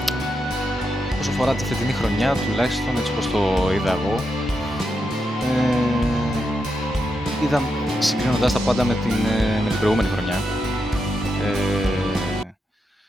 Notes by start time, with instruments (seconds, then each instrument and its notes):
Already playing: fingered electric bass C2, distorted electric guitar G3 B3 D4 F#4 B4, overdriven electric guitar G3 B3 D4 B4, twelve-string acoustic guitar B3 D4, lead electric guitar F#5
0.20 fingered electric bass D2, overdriven electric guitar D4, twelve-string acoustic guitar F#4, distorted electric guitar B4, tambourine, crash
0.51 fingered electric bass G1, twelve-string acoustic guitar B3, distorted electric guitar D4, overdriven electric guitar B4, tambourine, crash
0.80 fingered electric bass G1, distorted electric guitar B3, twelve-string acoustic guitar D4, overdriven electric guitar F#4, lead electric guitar A5, crash
1.10 fingered electric bass G1, overdriven electric guitar G3, distorted electric guitar G3, lead electric guitar B5, kick, tambourine, crash
1.41 fingered electric bass G1, distorted electric guitar B3, overdriven electric guitar D4, tambourine, crash
1.72 fingered electric bass G1, distorted electric guitar D4, twelve-string acoustic guitar D4, overdriven electric guitar B4, tambourine, crash
2.02 fingered electric bass G1, twelve-string acoustic guitar B3, overdriven electric guitar D4, distorted electric guitar B4, lead electric guitar B5, kick, tambourine, crash
2.34 fingered electric bass G1, overdriven electric guitar B3, twelve-string acoustic guitar D4, distorted electric guitar F#4, snare, tambourine, crash
2.64 fingered electric bass G1, overdriven electric guitar D4, twelve-string acoustic guitar F#4, distorted electric guitar B4, tambourine, crash
2.95 fingered electric bass D2, twelve-string acoustic guitar B3, distorted electric guitar D4, overdriven electric guitar B4, lead electric guitar D5, tambourine, crash
3.26 fingered electric bass G1, distorted electric guitar B3, twelve-string acoustic guitar D4, overdriven electric guitar F#4, lead electric guitar D5, crash
3.57 fingered electric bass D2, distorted electric guitar D3, overdriven electric guitar D3, twelve-string acoustic guitar A3, kick, tambourine, crash
3.87 fingered electric bass D2, distorted electric guitar A3, twelve-string acoustic guitar A3, overdriven electric guitar D4, tambourine, crash
4.18 fingered electric bass D2, twelve-string acoustic guitar C4, distorted electric guitar D4, overdriven electric guitar C5, lead electric guitar D5, tambourine, crash
4.49 fingered electric bass D2, twelve-string acoustic guitar A3, overdriven electric guitar D4, distorted electric guitar C5, kick, tambourine, crash
4.80 fingered electric bass G2, overdriven electric guitar A3, twelve-string acoustic guitar C4, distorted electric guitar F#4, lead electric guitar C5, snare, tambourine, crash
5.11 fingered electric bass A2, overdriven electric guitar D4, twelve-string acoustic guitar F#4, distorted electric guitar C5, tambourine, crash
5.40 fingered electric bass D2, twelve-string acoustic guitar A3, distorted electric guitar D4, overdriven electric guitar C5, tambourine, crash
5.72 fingered electric bass D2, distorted electric guitar A3, twelve-string acoustic guitar C4, overdriven electric guitar F#4, crash
6.01 fingered electric bass D2, distorted electric guitar D3, overdriven electric guitar D3, twelve-string acoustic guitar A3, kick, tambourine, crash
6.32 fingered electric bass D2, distorted electric guitar A3, twelve-string acoustic guitar A3, overdriven electric guitar D4, tambourine, crash
6.64 fingered electric bass D2, twelve-string acoustic guitar C4, distorted electric guitar D4, overdriven electric guitar C5, tambourine, crash
6.69 lead electric guitar B4
6.92 fingered electric bass D2, twelve-string acoustic guitar A3, overdriven electric guitar D4, distorted electric guitar C5, kick, crash
6.96 tambourine
7.25 fingered electric bass D2, overdriven electric guitar A3, twelve-string acoustic guitar C4, distorted electric guitar F#4, snare, tambourine, crash
7.55 fingered electric bass D2, overdriven electric guitar D4, twelve-string acoustic guitar F#4, distorted electric guitar C5, crash
7.59 tambourine
7.86 fingered electric bass A2, twelve-string acoustic guitar A3, distorted electric guitar D4, overdriven electric guitar C5, snare, tambourine
8.03 snare
8.17 fingered electric bass A1, distorted electric guitar A3, twelve-string acoustic guitar C4, overdriven electric guitar F#4, snare, tambourine
8.34 snare
8.48 fingered electric bass G1, distorted electric guitar G3, overdriven electric guitar G3, kick, crash
8.79 fingered electric bass G1, twelve-string acoustic guitar B3, overdriven electric guitar D4, tambourine
9.09 fingered electric bass G1, overdriven electric guitar B3, distorted electric guitar D4, lead electric guitar G5, open hi-hat, tambourine
9.25 snare
9.40 fingered electric bass G1, twelve-string acoustic guitar B3, overdriven electric guitar F#4, distorted electric guitar B4, kick
9.70 fingered electric bass G1, overdriven electric guitar B3, distorted electric guitar F#4, twelve-string acoustic guitar F#4, lead electric guitar F#5, snare, open hi-hat, tambourine
10.01 fingered electric bass G1, distorted electric guitar D4, overdriven electric guitar D4, twelve-string acoustic guitar D4, kick, tambourine
10.31 fingered electric bass G1, distorted electric guitar F#4, twelve-string acoustic guitar F#4, overdriven electric guitar B4, lead electric guitar E5, open hi-hat, tambourine
10.63 fingered electric bass G1, distorted electric guitar B3, twelve-string acoustic guitar D4, overdriven electric guitar D4, tambourine
10.92 fingered electric bass G1, overdriven electric guitar G3, distorted electric guitar G3, lead electric guitar D5, kick, open hi-hat
11.22 fingered electric bass G1, twelve-string acoustic guitar B3, overdriven electric guitar D4, lead electric guitar E5, tambourine
11.54 fingered electric bass G1, overdriven electric guitar B3, distorted electric guitar D4, lead electric guitar D5, open hi-hat, tambourine
11.84 fingered electric bass G1, twelve-string acoustic guitar B3, overdriven electric guitar F#4, distorted electric guitar B4, kick
12.15 fingered electric bass G1, overdriven electric guitar B3, distorted electric guitar F#4, twelve-string acoustic guitar F#4, lead electric guitar B4, snare, open hi-hat, tambourine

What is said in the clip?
όσο αφορά τη φετινή χρονιά, τουλάχιστον έτσι όπως το είδα εγώ, ε, είδα, ε, συγκρίνοντας τα πάντα με την, ε, με την προηγούμενη χρονιά ε,